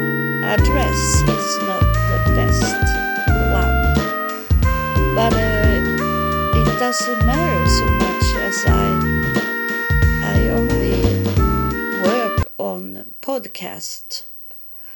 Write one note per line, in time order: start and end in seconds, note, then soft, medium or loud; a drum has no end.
0.00 0.49 C#3 medium
0.00 0.49 A#3 medium
0.00 0.49 D#4 medium
0.00 0.50 E4 medium
0.00 0.50 G#4 medium
0.00 0.55 A#4 medium
0.57 1.08 C2 loud
0.57 1.71 A3 medium
0.57 1.71 D4 medium
0.57 1.71 D#4 medium
0.57 1.72 G4 medium
0.57 1.23 C5 loud
0.57 kick loud
0.57 ride medium
0.93 ride soft
1.14 1.25 D2 medium
1.14 kick medium
1.14 snare soft
1.14 ride soft
1.26 1.97 D5 medium
1.26 snare loud
1.26 hi-hat pedal soft
1.26 ride medium
1.60 snare soft
1.60 ride medium
1.81 2.22 A1 medium
1.81 kick loud
1.81 ride soft
1.94 2.61 D#5 loud
1.94 ride medium
2.25 2.57 A1 medium
2.25 3.13 A3 medium
2.25 3.14 C4 medium
2.25 3.14 D#4 medium
2.25 3.15 G4 medium
2.25 kick medium
2.25 ride medium
2.48 kick medium
2.48 ride soft
2.61 3.31 G5 loud
2.61 snare loud
2.61 hi-hat pedal medium
2.61 ride medium
2.82 kick medium
2.94 snare soft
2.94 ride medium
3.16 snare soft
3.16 ride soft
3.26 3.77 C2 loud
3.26 4.40 A3 medium
3.26 4.41 C4 medium
3.26 4.41 D#4 medium
3.26 3.37 G#4 medium
3.26 3.96 F5 loud
3.26 kick loud
3.26 ride medium
3.35 4.45 A4 medium
3.62 ride soft
3.83 3.94 D2 medium
3.83 snare soft
3.83 ride soft
3.95 4.36 D#5 loud
3.95 snare loud
3.95 hi-hat pedal soft
3.95 ride medium
4.29 ride medium
4.51 4.92 D#2 medium
4.51 kick loud
4.51 ride soft
4.63 5.27 C5 loud
4.63 kick loud
4.63 ride medium
4.95 5.26 C2 medium
4.95 5.63 G3 medium
4.95 5.62 D4 medium
4.95 5.64 D#4 medium
4.95 5.64 G4 medium
4.95 kick medium
4.95 ride medium
5.18 ride soft
5.31 5.61 G1 medium
5.31 6.02 A#4 loud
5.31 snare loud
5.31 hi-hat pedal medium
5.31 ride medium
5.63 6.43 D#2 loud
5.63 6.76 A#3 medium
5.63 6.77 D4 medium
5.63 6.77 F4 medium
5.63 6.78 G4 medium
5.63 kick loud
5.63 snare soft
5.63 ride medium
5.85 snare soft
5.85 ride soft
5.98 6.69 D5 loud
5.98 ride medium
6.32 ride soft
6.53 6.64 D2 loud
6.53 kick medium
6.53 snare soft
6.53 ride soft
6.65 7.37 D#5 loud
6.65 snare loud
6.65 hi-hat pedal soft
6.65 ride medium
6.99 snare soft
6.99 ride medium
7.21 7.62 D#2 medium
7.21 kick loud
7.21 ride soft
7.33 8.38 C5 loud
7.33 ride medium
7.65 7.96 A#1 medium
7.65 8.53 A#3 medium
7.65 8.53 D4 medium
7.65 8.53 F4 medium
7.65 8.54 G4 medium
7.65 kick medium
7.65 ride medium
7.87 kick medium
7.87 ride soft
8.00 snare loud
8.00 hi-hat pedal medium
8.00 ride medium
8.22 kick loud
8.34 8.72 A#4 medium
8.34 snare soft
8.34 ride medium
8.55 snare soft
8.55 ride soft
8.66 9.17 D#2 loud
8.66 9.80 A#3 medium
8.66 9.80 D4 medium
8.66 9.80 F4 medium
8.66 9.81 G4 medium
8.66 kick loud
8.66 ride medium
8.70 9.06 A4 loud
9.01 11.05 A#4 loud
9.01 ride soft
9.23 9.33 C2 medium
9.23 snare soft
9.23 ride soft
9.35 snare loud
9.35 hi-hat pedal soft
9.35 ride medium
9.68 snare soft
9.68 ride medium
9.90 10.01 D2 medium
9.90 kick loud
9.90 ride soft
10.02 10.32 D#2 loud
10.02 kick loud
10.02 ride medium
10.35 10.66 C2 medium
10.35 10.69 A#3 medium
10.35 10.68 D4 medium
10.35 10.68 F4 medium
10.35 10.69 A#4 medium
10.35 kick loud
10.35 ride medium
10.57 ride soft
10.68 11.00 A#1 loud
10.68 11.27 C4 medium
10.68 11.28 D4 medium
10.68 11.28 F4 medium
10.68 11.28 A#4 loud
10.68 hi-hat pedal medium
10.68 ride medium
10.92 snare medium
11.03 11.33 G2 medium
11.03 snare loud
11.03 ride medium
11.24 snare medium
11.24 ride soft
11.36 11.67 C2 loud
11.36 12.43 A#3 medium
11.36 12.43 D4 medium
11.36 12.43 D#4 medium
11.36 12.43 G4 medium
11.36 11.69 A4 medium
11.36 kick loud
11.36 ride medium
11.70 12.08 A#4 medium
11.70 ride soft
11.92 snare soft
11.92 ride soft
12.04 12.39 D5 loud
12.04 snare loud
12.04 hi-hat pedal soft
12.04 ride medium
12.38 kick medium
12.38 snare soft
12.38 ride medium